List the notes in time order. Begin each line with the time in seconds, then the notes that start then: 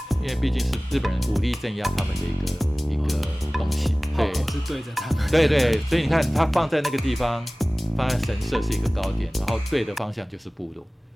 0.11 B1, kick, shaker
0.29 open hi-hat, shaker
0.60 open hi-hat, shaker
0.73 finger snap, kick, shaker
0.91 B1, open hi-hat, shaker
1.05 B1, low woodblock
1.23 open hi-hat, shaker
1.36 kick, shaker
1.54 finger snap, open hi-hat, shaker
1.85 F#1, open hi-hat, low woodblock, shaker
1.98 finger snap, kick, shaker
2.16 open hi-hat, shaker
2.47 open hi-hat, shaker
2.61 D2, kick, shaker
2.78 open hi-hat, shaker
3.10 open hi-hat, shaker
3.23 finger snap, kick, shaker
3.41 D2, open hi-hat, shaker
3.54 D2, low woodblock
3.72 open hi-hat, shaker
3.86 kick, shaker
4.03 finger snap, shaker
4.35 D2, open hi-hat, shaker
4.48 finger snap, kick, shaker
4.66 open hi-hat, shaker
4.97 open hi-hat, low woodblock, shaker
5.11 D2, kick, shaker
5.28 open hi-hat, shaker
5.60 open hi-hat, shaker
5.73 finger snap, kick, shaker
5.91 D2, open hi-hat, shaker
6.05 D2
6.22 open hi-hat, shaker
6.36 kick, shaker
6.54 A1, finger snap, shaker
6.85 open hi-hat, low woodblock, shaker
6.98 finger snap, kick, shaker
7.16 open hi-hat, shaker
7.47 open hi-hat, shaker
7.61 A1, kick, shaker
7.78 open hi-hat, shaker
8.10 open hi-hat, shaker
8.23 finger snap, kick, shaker
8.41 A1, open hi-hat, shaker
8.54 A1, low woodblock
8.72 open hi-hat, shaker
8.86 kick, shaker
9.03 finger snap, shaker
9.35 A1, open hi-hat, shaker
9.48 finger snap, kick, shaker
9.66 open hi-hat, shaker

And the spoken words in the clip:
因为毕竟是日本人武力镇压他们的一个一个东西。炮口是对着他们。对对，所以你看，它放在那个地方，放在神社是一个高点，然后对的方向就是部落。